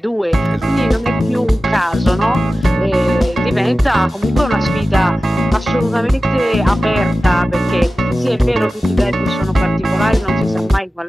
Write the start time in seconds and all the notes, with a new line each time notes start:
0.33 A1 E4 G#4 C#5, kick, closed hi-hat, low conga
0.62 A1 E4 G#4 C#5, open hi-hat, muted conga
0.77 E4 G#4 C#5, closed hi-hat, high conga
0.90 muted clean electric guitar stroke, kick, snare, closed hi-hat, muted conga
1.06 A1 E4 G#4 C#5, high conga
1.19 A2, open hi-hat, muted conga, low conga
1.35 muted clean electric guitar stroke, closed hi-hat
1.49 muted clean electric guitar stroke, kick, closed hi-hat
1.64 A1 E4 G#4 C#5
1.76 muted clean electric guitar stroke, open hi-hat, muted conga
1.93 B1, muted clean electric guitar stroke, closed hi-hat, high conga
2.06 A1, muted clean electric guitar stroke, kick, snare, closed hi-hat, muted conga, high conga
2.21 E4 G#4 C#5
2.35 A1 E4 G#4 C#5, open hi-hat, muted conga, high conga, low conga
2.52 closed hi-hat
2.63 B1 D4 A4 C#5, kick, closed hi-hat, muted conga, low conga
2.92 B1 D4 A4 C#5, open hi-hat
3.08 D4 A4 C#5, closed hi-hat, high conga
3.21 muted clean electric guitar stroke, kick, snare, closed hi-hat
3.36 B1 D4 A4 C#5, high conga
3.51 B2, open hi-hat, muted conga, low conga
3.65 muted clean electric guitar stroke, closed hi-hat
3.79 muted clean electric guitar stroke, kick, closed hi-hat
3.94 E2 D4 A4 C#5
4.07 muted clean electric guitar stroke, open hi-hat
4.23 D2, muted clean electric guitar stroke, closed hi-hat, high conga
4.36 muted clean electric guitar stroke, kick, snare, closed hi-hat, muted conga, high conga
4.51 C#2 D4 A4 C#5
4.64 F#1 D4 A4 C#5, open hi-hat, muted conga, high conga, low conga
4.81 G#1, muted clean electric guitar stroke, closed hi-hat
4.94 A1 E4 G#4 C#5, kick, closed hi-hat, muted conga, low conga
5.23 A1 E4 G#4 C#5, open hi-hat, muted conga
5.37 E4 G#4 C#5, closed hi-hat, high conga
5.51 muted clean electric guitar stroke, kick, snare, closed hi-hat
5.66 A1 E4 G#4 C#5, high conga
5.80 A2, muted clean electric guitar stroke, open hi-hat, muted conga, low conga
5.95 muted clean electric guitar stroke, closed hi-hat
6.09 muted clean electric guitar stroke, kick, closed hi-hat, muted conga
6.23 A1 E4 G#4 C#5
6.38 E4 G#4 C#5, open hi-hat, muted conga
6.53 B1, muted clean electric guitar stroke, closed hi-hat, high conga
6.67 A1, muted clean electric guitar stroke, kick, snare, closed hi-hat, muted conga, high conga
6.83 E4 G#4 C#5
6.95 A1 E4 G#4 C#5, open hi-hat, high conga, low conga
7.12 muted clean electric guitar stroke, closed hi-hat
7.24 B1 D4 A4 C#5, kick, closed hi-hat, muted conga, low conga
7.53 B1 D4 A4 C#5, open hi-hat, muted conga
7.68 D4 A4 C#5, closed hi-hat, high conga
7.82 muted clean electric guitar stroke, kick, snare, closed hi-hat, muted conga
7.98 B1 D4 A4 C#5, high conga
8.11 B2, muted clean electric guitar stroke, open hi-hat, muted conga, low conga
8.26 muted clean electric guitar stroke, closed hi-hat
8.40 B2, muted clean electric guitar stroke, kick, closed hi-hat
8.55 A2 D4 A4 C#5
8.69 muted clean electric guitar stroke, open hi-hat
8.83 F#2, muted clean electric guitar stroke, closed hi-hat, high conga
8.97 B2, muted clean electric guitar stroke, kick, snare, closed hi-hat, high conga
9.12 B1 D4 A4 C#5
9.26 D4 A4 C#5, open hi-hat, muted conga, high conga, low conga
9.41 G#1, muted clean electric guitar stroke, closed hi-hat
9.55 A1 E4 G#4 C#5, kick, closed hi-hat, low conga
9.84 A1 E4 G#4 C#5, open hi-hat
9.99 E4 G#4 C#5, closed hi-hat, high conga
10.13 kick, snare, closed hi-hat, muted conga
10.28 A1 E4 G#4 C#5, high conga
10.41 A2, muted clean electric guitar stroke, open hi-hat, low conga
10.57 muted clean electric guitar stroke, closed hi-hat
10.70 muted clean electric guitar stroke, kick, closed hi-hat, muted conga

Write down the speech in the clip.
due esatto. quindi non è più un caso no? Eh, diventa comunque una sfida assolutamente aperta perché sì è vero tutti i derby sono particolari non si sa mai